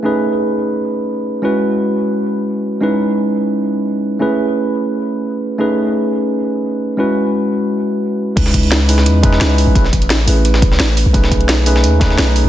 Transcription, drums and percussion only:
8.37 kick loud
8.37 closed hi-hat medium
8.37 crash loud
8.46 snare medium
8.54 kick medium
8.54 closed hi-hat medium
8.63 closed hi-hat soft
8.72 snare loud
8.72 closed hi-hat loud
8.72 closed hi-hat medium
8.89 closed hi-hat medium
8.89 open hi-hat medium
8.98 snare soft
9.06 closed hi-hat medium
9.06 closed hi-hat loud
9.23 kick loud
9.23 closed hi-hat medium
9.32 snare soft
9.41 snare loud
9.41 closed hi-hat medium
9.58 closed hi-hat medium
9.58 open hi-hat medium
9.75 kick loud
9.75 closed hi-hat medium
9.84 snare soft
9.93 kick medium
9.93 closed hi-hat medium
10.02 closed hi-hat soft
10.10 snare loud
10.10 closed hi-hat medium
10.28 closed hi-hat medium
10.28 open hi-hat medium
10.45 closed hi-hat medium
10.54 snare medium
10.62 kick loud
10.62 closed hi-hat medium
10.72 snare soft
10.80 snare loud
10.80 closed hi-hat loud
10.80 closed hi-hat medium
10.97 closed hi-hat medium
10.97 open hi-hat medium
11.14 kick loud
11.14 closed hi-hat medium
11.24 snare medium
11.32 kick medium
11.32 closed hi-hat medium
11.41 closed hi-hat soft
11.49 snare loud
11.49 closed hi-hat loud
11.49 closed hi-hat medium
11.66 closed hi-hat medium
11.66 open hi-hat medium
11.76 snare medium
11.84 closed hi-hat medium
12.01 kick loud
12.01 snare loud
12.01 closed hi-hat medium
12.10 snare soft
12.18 snare loud
12.18 closed hi-hat medium
12.36 closed hi-hat medium
12.36 open hi-hat medium

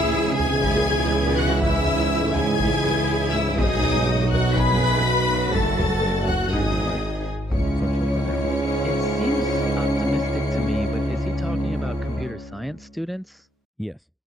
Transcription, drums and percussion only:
0.40 taiko low medium
0.64 taiko medium
1.62 taiko loud
1.87 taiko low medium
2.36 taiko low medium
2.60 taiko medium
3.58 taiko loud
3.83 taiko low medium
4.32 taiko low medium
4.56 taiko medium
5.55 taiko medium
5.80 taiko low medium
6.29 taiko low medium
6.53 taiko medium
7.52 taiko loud

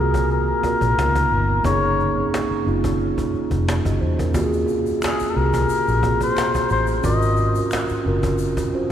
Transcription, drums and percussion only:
0.14 cajon bass medium
0.30 cajon slap soft
0.63 cajon bass medium
0.81 cajon bass medium
0.99 cajon slap medium
1.15 cajon bass medium
1.32 cajon slap soft
1.64 cajon bass medium
1.84 cajon slap soft
2.00 cajon slap soft
2.17 cajon slap soft
2.34 cajon slap medium
2.67 cajon slap soft
2.84 cajon bass medium
3.00 cajon slap soft
3.18 cajon bass medium
3.35 cajon slap soft
3.51 cajon bass medium
3.69 cajon slap loud
3.85 cajon bass medium
3.85 cajon slap soft
4.02 cajon slap soft
4.19 cajon bass medium
4.34 cajon bass medium
4.34 shaker medium
4.53 cajon slap soft
4.53 shaker soft
4.68 cajon slap soft
4.68 shaker soft
4.86 cajon slap soft
4.86 shaker soft
5.02 finger snap medium
5.02 cajon slap medium
5.02 shaker medium
5.20 shaker soft
5.38 cajon slap soft
5.54 cajon bass medium
5.54 shaker soft
5.69 cajon slap soft
5.69 shaker medium
5.88 shaker soft
6.03 cajon bass medium
6.21 cajon bass medium
6.21 shaker soft
6.37 finger snap soft
6.37 cajon slap medium
6.37 shaker medium
6.54 cajon bass medium
6.54 shaker soft
6.70 cajon slap soft
6.70 shaker soft
6.87 shaker soft
7.04 cajon bass loud
7.04 shaker medium
7.22 cajon slap soft
7.22 shaker soft
7.37 cajon slap soft
7.37 shaker soft
7.55 cajon slap soft
7.55 shaker soft
7.71 finger snap medium
7.71 cajon slap medium
7.71 shaker medium
7.89 shaker soft
8.07 cajon slap soft
8.23 cajon bass medium
8.23 shaker soft
8.38 cajon slap soft
8.38 shaker medium
8.57 cajon bass medium
8.57 shaker soft
8.74 cajon slap soft

